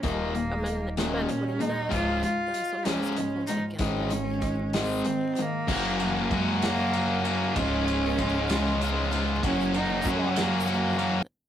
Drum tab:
CC |------|------|------|x-----|
RD |------|------|------|-xxxxx|
HH |xxxxxx|xxxxxx|xxxxxx|------|
SD |---o--|---o--|---o--|---o--|
BD |o-----|o-----|o-o---|o-o---|

CC |------|------|
RD |xxxxxx|xxxxxx|
HH |------|------|
SD |---o--|---o--|
BD |o-o---|o-o---|